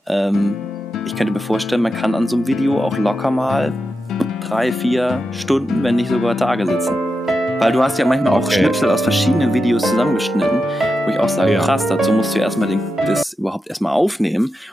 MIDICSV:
0, 0, Header, 1, 4, 480
1, 0, Start_track
1, 0, Key_signature, -1, "major"
1, 0, Tempo, 396040
1, 407, Time_signature, 4, 2, 24, 8
1, 16035, End_track
2, 0, Start_track
2, 0, Title_t, "Grand piano"
2, 0, Program_c, 0, 0
2, 8097, Note_on_c, 0, 74, 71
2, 8327, Note_on_c, 0, 72, 66
2, 8340, Note_off_c, 0, 74, 0
2, 8774, Note_off_c, 0, 72, 0
2, 8824, Note_on_c, 0, 76, 99
2, 9284, Note_on_c, 0, 77, 78
2, 9311, Note_off_c, 0, 76, 0
2, 9760, Note_on_c, 0, 76, 71
2, 9781, Note_off_c, 0, 77, 0
2, 10007, Note_on_c, 0, 75, 76
2, 10012, Note_off_c, 0, 76, 0
2, 10475, Note_on_c, 0, 72, 72
2, 10503, Note_off_c, 0, 75, 0
2, 10712, Note_on_c, 0, 74, 84
2, 10730, Note_off_c, 0, 72, 0
2, 11633, Note_off_c, 0, 74, 0
2, 11916, Note_on_c, 0, 72, 85
2, 12144, Note_on_c, 0, 70, 75
2, 12146, Note_off_c, 0, 72, 0
2, 12626, Note_on_c, 0, 74, 90
2, 12653, Note_off_c, 0, 70, 0
2, 13095, Note_on_c, 0, 76, 103
2, 13133, Note_off_c, 0, 74, 0
2, 13559, Note_off_c, 0, 76, 0
2, 13574, Note_on_c, 0, 74, 75
2, 13815, Note_off_c, 0, 74, 0
2, 13819, Note_on_c, 0, 73, 76
2, 14280, Note_off_c, 0, 73, 0
2, 14303, Note_on_c, 0, 70, 79
2, 14534, Note_on_c, 0, 73, 96
2, 14539, Note_off_c, 0, 70, 0
2, 15464, Note_off_c, 0, 73, 0
2, 15733, Note_on_c, 0, 76, 90
2, 15954, Note_on_c, 0, 74, 73
2, 16000, Note_off_c, 0, 76, 0
2, 16035, Note_off_c, 0, 74, 0
2, 16035, End_track
3, 0, Start_track
3, 0, Title_t, "Vibraphone"
3, 0, Program_c, 1, 11
3, 8058, Note_on_c, 1, 60, 46
3, 8100, Note_on_c, 1, 69, 39
3, 8131, Note_on_c, 1, 88, 46
3, 8309, Control_c, 1, 64, 127
3, 9951, Note_off_c, 1, 60, 0
3, 9965, Note_on_c, 1, 60, 47
3, 9977, Note_off_c, 1, 69, 0
3, 9984, Note_on_c, 1, 67, 39
3, 9993, Note_off_c, 1, 88, 0
3, 10006, Note_on_c, 1, 69, 45
3, 10027, Control_c, 1, 64, 0
3, 10033, Note_on_c, 1, 75, 51
3, 10207, Control_c, 1, 64, 127
3, 10927, Note_on_c, 1, 62, 49
3, 10928, Note_off_c, 1, 60, 0
3, 10938, Note_off_c, 1, 67, 0
3, 10949, Note_off_c, 1, 69, 0
3, 10949, Note_on_c, 1, 68, 42
3, 10963, Note_off_c, 1, 75, 0
3, 10970, Note_on_c, 1, 72, 44
3, 10983, Control_c, 1, 64, 0
3, 10997, Note_on_c, 1, 78, 57
3, 11210, Control_c, 1, 64, 127
3, 11890, Note_off_c, 1, 62, 0
3, 11897, Note_on_c, 1, 65, 42
3, 11901, Note_off_c, 1, 68, 0
3, 11911, Note_off_c, 1, 72, 0
3, 11919, Note_on_c, 1, 81, 42
3, 11925, Note_off_c, 1, 78, 0
3, 11945, Control_c, 1, 64, 0
3, 11967, Note_on_c, 1, 79, 50
3, 12178, Control_c, 1, 64, 127
3, 13796, Note_off_c, 1, 65, 0
3, 13807, Note_off_c, 1, 81, 0
3, 13811, Note_on_c, 1, 61, 47
3, 13832, Note_off_c, 1, 79, 0
3, 13838, Note_on_c, 1, 67, 43
3, 13856, Note_on_c, 1, 69, 38
3, 13868, Control_c, 1, 64, 0
3, 13880, Note_on_c, 1, 77, 47
3, 14062, Control_c, 1, 64, 127
3, 15712, Note_off_c, 1, 61, 0
3, 15721, Note_on_c, 1, 62, 41
3, 15726, Note_off_c, 1, 67, 0
3, 15735, Note_off_c, 1, 69, 0
3, 15747, Note_off_c, 1, 77, 0
3, 15767, Note_on_c, 1, 72, 45
3, 15785, Control_c, 1, 64, 0
3, 15795, Note_on_c, 1, 88, 49
3, 16021, Control_c, 1, 64, 127
3, 16035, Note_off_c, 1, 62, 0
3, 16035, Note_off_c, 1, 72, 0
3, 16035, Note_off_c, 1, 88, 0
3, 16035, End_track
4, 0, Start_track
4, 0, Title_t, "Nylon-string guitar"
4, 0, Program_c, 2, 24
4, 407, Note_on_c, 2, 57, 46
4, 409, Note_on_c, 2, 53, 51
4, 415, Note_on_c, 2, 60, 51
4, 418, Note_on_c, 2, 64, 50
4, 1088, Note_off_c, 2, 57, 0
4, 1090, Note_off_c, 2, 60, 0
4, 1094, Note_off_c, 2, 64, 0
4, 1130, Note_on_c, 2, 57, 52
4, 1136, Note_on_c, 2, 60, 48
4, 1142, Note_on_c, 2, 64, 54
4, 1344, Note_off_c, 2, 53, 0
4, 1358, Note_on_c, 2, 48, 60
4, 1810, Note_off_c, 2, 57, 0
4, 1811, Note_off_c, 2, 60, 0
4, 1815, Note_off_c, 2, 64, 0
4, 1851, Note_on_c, 2, 57, 44
4, 1859, Note_on_c, 2, 60, 42
4, 1864, Note_on_c, 2, 64, 53
4, 2158, Note_off_c, 2, 57, 0
4, 2161, Note_off_c, 2, 60, 0
4, 2164, Note_off_c, 2, 64, 0
4, 2298, Note_off_c, 2, 48, 0
4, 2324, Note_on_c, 2, 53, 57
4, 2327, Note_on_c, 2, 57, 41
4, 2330, Note_on_c, 2, 60, 42
4, 2338, Note_on_c, 2, 64, 52
4, 3007, Note_off_c, 2, 57, 0
4, 3010, Note_off_c, 2, 60, 0
4, 3011, Note_off_c, 2, 64, 0
4, 3041, Note_on_c, 2, 57, 49
4, 3046, Note_on_c, 2, 60, 51
4, 3054, Note_on_c, 2, 64, 51
4, 3261, Note_off_c, 2, 53, 0
4, 3288, Note_on_c, 2, 48, 53
4, 3485, Note_off_c, 2, 57, 0
4, 3488, Note_off_c, 2, 60, 0
4, 3491, Note_off_c, 2, 64, 0
4, 3528, Note_on_c, 2, 57, 60
4, 3534, Note_on_c, 2, 60, 55
4, 3541, Note_on_c, 2, 64, 63
4, 4208, Note_off_c, 2, 57, 0
4, 4212, Note_off_c, 2, 60, 0
4, 4213, Note_off_c, 2, 64, 0
4, 4222, Note_off_c, 2, 48, 0
4, 4231, Note_on_c, 2, 46, 54
4, 4238, Note_on_c, 2, 61, 42
4, 4239, Note_on_c, 2, 55, 40
4, 4245, Note_on_c, 2, 65, 51
4, 4718, Note_off_c, 2, 55, 0
4, 4720, Note_off_c, 2, 61, 0
4, 4720, Note_off_c, 2, 65, 0
4, 4961, Note_on_c, 2, 55, 50
4, 4967, Note_on_c, 2, 65, 53
4, 4968, Note_on_c, 2, 61, 45
4, 5175, Note_off_c, 2, 46, 0
4, 5202, Note_on_c, 2, 53, 58
4, 5645, Note_off_c, 2, 55, 0
4, 5648, Note_off_c, 2, 65, 0
4, 5649, Note_off_c, 2, 61, 0
4, 5683, Note_on_c, 2, 55, 39
4, 5690, Note_on_c, 2, 61, 43
4, 5697, Note_on_c, 2, 65, 51
4, 5994, Note_off_c, 2, 55, 0
4, 5996, Note_off_c, 2, 61, 0
4, 6001, Note_off_c, 2, 65, 0
4, 6140, Note_off_c, 2, 53, 0
4, 6168, Note_on_c, 2, 43, 59
4, 6171, Note_on_c, 2, 53, 44
4, 6176, Note_on_c, 2, 58, 44
4, 6182, Note_on_c, 2, 62, 55
4, 6645, Note_off_c, 2, 53, 0
4, 6649, Note_off_c, 2, 58, 0
4, 6650, Note_off_c, 2, 62, 0
4, 6891, Note_on_c, 2, 55, 47
4, 6896, Note_on_c, 2, 58, 48
4, 6902, Note_on_c, 2, 64, 58
4, 7104, Note_off_c, 2, 43, 0
4, 7149, Note_on_c, 2, 48, 54
4, 7332, Note_off_c, 2, 55, 0
4, 7332, Note_off_c, 2, 58, 0
4, 7336, Note_off_c, 2, 64, 0
4, 7381, Note_on_c, 2, 55, 52
4, 7387, Note_on_c, 2, 58, 58
4, 7396, Note_on_c, 2, 64, 57
4, 8056, Note_off_c, 2, 55, 0
4, 8059, Note_off_c, 2, 58, 0
4, 8064, Note_off_c, 2, 64, 0
4, 8075, Note_off_c, 2, 48, 0
4, 8104, Note_on_c, 2, 53, 57
4, 8109, Note_on_c, 2, 60, 50
4, 8110, Note_on_c, 2, 64, 46
4, 8122, Note_on_c, 2, 69, 53
4, 8575, Note_off_c, 2, 60, 0
4, 8576, Note_off_c, 2, 64, 0
4, 8582, Note_off_c, 2, 69, 0
4, 8816, Note_on_c, 2, 60, 48
4, 8823, Note_on_c, 2, 64, 45
4, 8829, Note_on_c, 2, 69, 54
4, 9033, Note_off_c, 2, 53, 0
4, 9058, Note_on_c, 2, 48, 63
4, 9496, Note_off_c, 2, 60, 0
4, 9496, Note_off_c, 2, 64, 0
4, 9501, Note_off_c, 2, 69, 0
4, 9539, Note_on_c, 2, 60, 50
4, 9552, Note_on_c, 2, 64, 48
4, 9554, Note_on_c, 2, 69, 50
4, 9843, Note_off_c, 2, 60, 0
4, 9849, Note_off_c, 2, 69, 0
4, 9850, Note_off_c, 2, 64, 0
4, 9990, Note_off_c, 2, 48, 0
4, 10008, Note_on_c, 2, 45, 51
4, 10013, Note_on_c, 2, 55, 48
4, 10021, Note_on_c, 2, 60, 49
4, 10022, Note_on_c, 2, 63, 57
4, 10694, Note_off_c, 2, 55, 0
4, 10696, Note_off_c, 2, 60, 0
4, 10698, Note_off_c, 2, 63, 0
4, 10745, Note_on_c, 2, 54, 55
4, 10750, Note_on_c, 2, 60, 49
4, 10756, Note_on_c, 2, 62, 54
4, 10945, Note_off_c, 2, 45, 0
4, 10971, Note_on_c, 2, 44, 60
4, 11179, Note_off_c, 2, 54, 0
4, 11182, Note_off_c, 2, 60, 0
4, 11184, Note_off_c, 2, 62, 0
4, 11207, Note_on_c, 2, 54, 55
4, 11216, Note_on_c, 2, 60, 59
4, 11219, Note_on_c, 2, 62, 65
4, 11891, Note_off_c, 2, 54, 0
4, 11895, Note_off_c, 2, 60, 0
4, 11896, Note_off_c, 2, 62, 0
4, 11907, Note_off_c, 2, 44, 0
4, 11925, Note_on_c, 2, 55, 57
4, 11927, Note_on_c, 2, 58, 45
4, 11931, Note_on_c, 2, 65, 41
4, 11936, Note_on_c, 2, 69, 53
4, 12406, Note_off_c, 2, 58, 0
4, 12408, Note_off_c, 2, 65, 0
4, 12411, Note_off_c, 2, 69, 0
4, 12643, Note_on_c, 2, 58, 48
4, 12646, Note_on_c, 2, 65, 49
4, 12650, Note_on_c, 2, 69, 57
4, 12864, Note_off_c, 2, 55, 0
4, 12877, Note_on_c, 2, 50, 58
4, 13089, Note_off_c, 2, 58, 0
4, 13089, Note_off_c, 2, 65, 0
4, 13092, Note_off_c, 2, 69, 0
4, 13114, Note_on_c, 2, 58, 58
4, 13119, Note_on_c, 2, 65, 56
4, 13129, Note_on_c, 2, 69, 66
4, 13564, Note_off_c, 2, 58, 0
4, 13567, Note_off_c, 2, 65, 0
4, 13572, Note_off_c, 2, 69, 0
4, 13606, Note_on_c, 2, 55, 53
4, 13612, Note_on_c, 2, 61, 61
4, 13614, Note_on_c, 2, 65, 60
4, 13821, Note_off_c, 2, 50, 0
4, 13829, Note_on_c, 2, 45, 61
4, 14530, Note_off_c, 2, 55, 0
4, 14533, Note_off_c, 2, 65, 0
4, 14534, Note_off_c, 2, 61, 0
4, 14550, Note_on_c, 2, 55, 57
4, 14558, Note_on_c, 2, 61, 54
4, 14776, Note_off_c, 2, 45, 0
4, 14791, Note_on_c, 2, 52, 58
4, 15243, Note_off_c, 2, 55, 0
4, 15244, Note_off_c, 2, 61, 0
4, 15276, Note_on_c, 2, 55, 52
4, 15284, Note_on_c, 2, 61, 49
4, 15288, Note_on_c, 2, 65, 49
4, 15593, Note_off_c, 2, 55, 0
4, 15595, Note_off_c, 2, 61, 0
4, 15598, Note_off_c, 2, 65, 0
4, 15737, Note_off_c, 2, 52, 0
4, 15767, Note_on_c, 2, 50, 58
4, 15773, Note_on_c, 2, 53, 48
4, 15775, Note_on_c, 2, 60, 43
4, 15784, Note_on_c, 2, 64, 48
4, 16035, Note_off_c, 2, 50, 0
4, 16035, Note_off_c, 2, 53, 0
4, 16035, Note_off_c, 2, 60, 0
4, 16035, Note_off_c, 2, 64, 0
4, 16035, End_track
0, 0, End_of_file